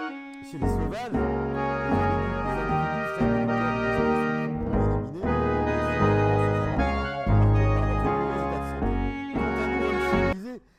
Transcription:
0.08 cello C#4
0.61 upright bass F#1, grand piano F#2 C#3 F#3 G#3 A#3 F#4
1.13 grand piano C#2 C#3 G#3 A#3 F#4, upright bass C#2, bandoneon A#4
1.18 bandoneon C#4
1.54 bandoneon G#4 A#4 C#5
1.89 upright bass F#1, grand piano F#2 C#3 F#3 G#3 A#3
1.93 grand piano F#4
2.45 bandoneon G4 A#4 D#5
2.68 grand piano D#2 D#3 G3 A#3 G4, upright bass D#2
3.18 upright bass A#1, grand piano A#1 A#2 D#3 G3 A#3 G4
3.47 bandoneon G4 A#4 D#5
3.95 upright bass D#2, grand piano D#2 D#3 G3 A#3
3.99 grand piano G4
4.54 upright bass F1, grand piano F1
4.60 upright bass F#1, grand piano F#1
4.66 grand piano G1, upright bass G1
4.72 upright bass G#1, grand piano G#1 G#2 D#3 G#3 B3 G#4
5.21 grand piano D#1 D#2 D#3 G#3 B3, upright bass D#2
5.25 bandoneon D#4 G#4 B4, grand piano G#4
5.66 bandoneon G#4 B4 D#5
5.99 upright bass G#1, grand piano G#1 G#2 D#3 G#3 B3
6.03 grand piano G#4
6.57 upright bass A#1, grand piano A#1
6.64 upright bass B1, grand piano B1
6.70 upright bass C2, grand piano C2
6.76 upright bass C#2, grand piano C#2 C#3 F3 G#3 C#4 G#4, bandoneon C#5 F5 G#5
7.04 bandoneon F#5
7.26 upright bass G#1, grand piano G#1 G#2 F3 G#3 C#4, bandoneon F5
7.31 grand piano G#4
7.54 bandoneon D#5
7.82 bandoneon G#4 D#5
8.03 upright bass C#2, grand piano C#2 C#3 F3 G#3 C#4, bandoneon F4 G#4 C#5
8.07 grand piano G#4
8.81 upright bass F#1, grand piano F#2 C#3 F#3 A#3 F#4, cello C#4
9.33 grand piano C#2 C#3 F#3 A#3 F#4, upright bass C#2, cello F#4
9.38 bandoneon C#4 F#4 A#4
9.78 bandoneon F#4 A#4 C#5
10.11 upright bass F#1, grand piano F#2 C#3 F#3 A#3
10.15 grand piano F#4

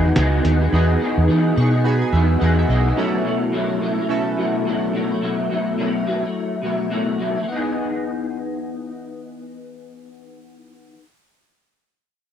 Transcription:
Already playing: fingered electric bass E2, clean electric guitar E3 B3 D#4 G#4, synth keys B3 D#4 F#4 G#4
0.06 snare
0.16 fingered electric bass C#2, clean electric guitar E3 B3 D#4 G#4, snare, closed hi-hat
0.44 fingered electric bass D#2, clean electric guitar E3 B3 D#4 G#4, closed hi-hat
0.61 clean electric guitar B3 D#4 G#4
0.72 fingered electric bass E2, clean electric guitar E3 B3 D#4 G#4, synth keys B3 D#4 F#4 G#4
1.00 clean electric guitar E3 B3 D#4
1.04 clean electric guitar G#4
1.18 fingered electric bass E2
1.28 clean electric guitar E3 B3 D#4 G#4, fingered electric bass E3
1.56 fingered electric bass B2, clean electric guitar E3 B3 D#4 G#4, synth keys C#6
1.73 clean electric guitar B3 D#4 G#4
1.84 synth keys B3 D#4 F#4 G#4 B5
2.02 synth keys G#5
2.13 fingered electric bass E2, clean electric guitar E3 B3 D#4 G#4, synth keys E5
2.40 fingered electric bass E2, clean electric guitar E3 B3 D#4 G#4, synth keys F#5
2.59 synth keys E5
2.68 fingered electric bass B1, clean electric guitar E3 B3 D#4 G#4, synth keys D#5
2.85 clean electric guitar B3 D#4 G#4
2.96 synth keys B2 C#4 D#4 F#4 A4, clean electric guitar B2 F#3 A3 E4
3.04 synth keys E4
3.24 clean electric guitar B2 F#3 A3 E4
3.52 clean electric guitar B2 F#3 A3 E4
3.81 clean electric guitar B2 F#3 A3 E4
3.98 clean electric guitar F#3 A3 E4
4.09 synth keys B2 C#4 E4 F#4 A4
4.37 clean electric guitar B2 F#3 A3 E4
4.65 clean electric guitar B2 F#3 A3 E4
4.93 clean electric guitar B2 F#3 A3 E4
5.11 clean electric guitar F#3 A3 E4
5.22 clean electric guitar B2 F#3 A3 E4
5.50 clean electric guitar B2 F#3 A3 E4
5.78 clean electric guitar B2 F#3 A3 E4
6.06 clean electric guitar B2 F#3 A3 E4
6.23 clean electric guitar F#3 A3 E4
6.62 clean electric guitar B2 F#3 A3 E4
6.90 clean electric guitar B2 F#3 A3 E4
7.18 clean electric guitar B2 F#3 A3 E4
7.35 clean electric guitar F#3 A3 E4
7.43 clean electric guitar E3
7.48 clean electric guitar B3
7.52 clean electric guitar D#4 G#4

